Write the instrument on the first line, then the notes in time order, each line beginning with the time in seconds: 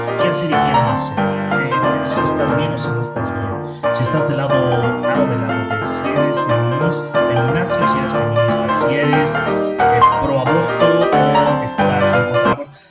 grand piano
Already playing: A#1 A#2 A#4 F5
0.07 G4 D#5
0.19 D3 F3 A#3 F4 D5
0.51 D1 D2 A4 F#5
0.74 D5 A#5
0.86 D3 F#3 C4 C5 A5
1.17 G1 G2 A#4 G5
1.50 D3 F3 A#3 A#4 F5
1.71 D#4 C5
1.82 F1 F2 D3 F3 A#3 F4 D5
2.11 D#5
2.16 F1 F2 D#3 F3 A3 D#4 C5
2.39 C4 A4
2.49 A#1 A#2 D4 A#4
2.84 D3 F3 A#3
3.16 F1 F2
3.50 D3 F3 A#3
3.83 A#1 A#2 F4 D5
4.06 D#4 C5
4.17 D3 F3 A#3 D4 A#4
4.49 F1 F2 F4 D5
4.72 A#4 G5
4.82 B1 B2 A#4 F5
5.03 F4 D5
5.14 C2 C3 A4 D#5
5.49 C3 F3 A3 A4 F5
5.71 A4 F5
5.81 F1 F2
6.04 G4 D#5
6.15 C3 F3 A3 F4 D5
6.37 D#4 C5
6.49 A#1 A#2 F4 D5
6.71 D#4 C5
6.81 D3 F3 A#3 D4 A#4
7.14 F1 F2 F4 D5
7.36 A#4 G5
7.47 D#1 D#2 A#4 F5
7.70 F4 D5
7.80 D1 D2 F4 C5
8.13 D3 F3 A#3 F4 D5
8.36 F4 D5
8.48 D1 D2
8.68 D#4 C5
8.80 D3 F3 A#3 D4 A#4
9.02 C4 A4
9.12 D#1 D#2 A#4 G5
9.35 A4 F5
9.45 G3 A#3 D#4 G4 D#5
9.79 D#1 D#2 A#4 F#5
10.02 D#5 C6
10.12 F#3 A#3 D#4 D#5 A#5
10.46 A#1 A#2 A#4 F5
10.68 G4 D#5
10.79 F3 A#3 D4 F4 D5
11.01 G4 D#5
11.12 D2 D3 A4 F#5
11.35 D5 A#5
11.45 F#3 C4 D4 C5 A5
11.78 G1 G2 B4 G5
12.00 F4 D5
12.12 F3 B3 D4 B4 F5
12.34 F4 D5
12.45 C2 C3 E3 A#3 C4 E4 C5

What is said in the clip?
qué hacer y qué no hacer. Eh, si estás bien o si no estás bien, si estás del lado A o del lado B, si eres feminazi o si eres feminista, si eres eh, pro aborto o estás en contra del aborto.